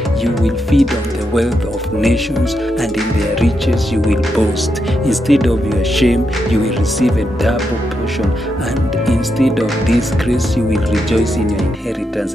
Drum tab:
HH |x--x---x--xx-xx-|x--x---x--xx-xx-|----------------|----------------|
CP |--------x-------|------------x-x-|--------x-------|------------x---|
SD |----------------|----------------|----------------|----------------|
BD |o--o--o-------o-|---o--o------o--|o--o--o-------o-|---o--o------o--|

HH |----------------|----------------|x--x---x--xx-xx-|
CP |--------x-------|------------x-x-|--------x-------|
SD |----------------|-----------r----|----------------|
BD |o--o--o-------o-|---o--o------o--|o--o--o-------o-|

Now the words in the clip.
You will feed on the wealth of nations, and in their riches you will boast. Instead of your shame, you will receive a double portion, and instead of disgrace, you will rejoice in your inheritance.